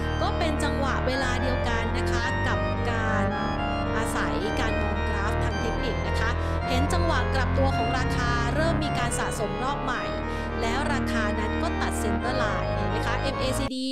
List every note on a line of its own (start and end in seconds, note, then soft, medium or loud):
0.00 1.07 D#1 medium
0.00 1.07 D#2 medium
0.00 0.14 A#2 medium
0.00 0.26 G5 medium
0.28 0.53 D#5 medium
0.56 0.81 A#4 medium
0.84 1.07 A#2 medium
1.11 2.17 F1 medium
1.11 2.17 F2 loud
1.11 1.36 G#5 loud
1.39 1.63 D5 medium
1.65 1.90 A#4 medium
1.92 2.16 F3 medium
2.20 3.27 G1 medium
2.20 3.27 G2 medium
2.20 2.45 A#5 loud
2.48 2.73 D#5 medium
2.75 3.00 A#4 medium
3.03 3.26 G3 medium
3.30 4.37 D1 loud
3.30 4.37 D2 loud
3.30 3.55 G#5 loud
3.57 3.82 F5 medium
3.85 4.10 A#4 medium
4.13 4.36 D3 medium
4.39 5.47 D#1 medium
4.39 5.47 D#2 loud
4.39 4.64 G5 loud
4.67 4.92 D#5 medium
4.95 5.20 A#4 medium
5.22 5.46 A#2 medium
5.50 6.57 E1 loud
5.50 6.57 E2 loud
5.50 5.75 G5 loud
5.77 6.02 C5 medium
6.05 6.30 A#4 medium
6.33 6.57 E3 medium
6.60 7.67 F1 medium
6.60 7.67 F2 loud
6.60 6.85 F5 loud
6.87 7.12 C5 medium
7.15 7.40 G#4 medium
7.42 7.66 C3 medium
7.70 8.77 C#1 medium
7.70 8.77 C#2 loud
7.70 7.95 F5 loud
7.97 8.22 A#4 medium
8.25 8.50 G#4 medium
8.53 8.76 G#2 medium
8.81 9.89 D1 medium
8.81 9.89 D2 medium
8.81 9.06 F5 medium
9.09 9.34 B4 medium
9.38 9.62 G#4 medium
9.65 9.89 D3 medium
9.93 12.15 D#1 medium
9.93 12.15 D#2 medium
9.93 10.18 D#5 medium
10.22 10.46 A#4 medium
10.35 10.48 D#4 medium
10.50 10.75 G4 medium
10.78 11.03 A#2 medium
11.07 11.19 A#2 medium
11.07 11.31 D#5 medium
11.34 11.59 A#4 medium
11.48 11.61 D#4 medium
11.63 11.88 G4 medium
11.92 12.15 A#2 medium
12.19 13.27 G#1 medium
12.19 13.27 G#2 medium
12.19 12.32 C5 medium
12.33 12.45 D#5 loud
12.47 12.59 C#5 medium
12.61 12.74 D#5 medium
12.75 12.88 G#3 medium
12.75 12.88 C5 medium
12.89 13.01 D#4 medium
12.89 13.01 A#4 medium
13.03 13.15 C5 medium
13.18 13.29 D#4 medium
13.18 13.29 D#5 medium
13.32 13.68 A#1 medium
13.32 13.68 A#2 medium
13.32 13.43 C#5 medium
13.45 13.57 D#5 medium
13.59 13.68 C#5 medium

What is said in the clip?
ก็เป็นจังหวะเวลาเดียวกันนะคะกับการอาศัยการมองกราฟทางเทคนิคนะคะเห็นจังหวะกลับตัวของราคาเริ่มมีการสะสมรอบใหม่ แล้วราคานั้นก็ตัดเซ็นเตอร์ไลน์เห็นไหมคะ MACD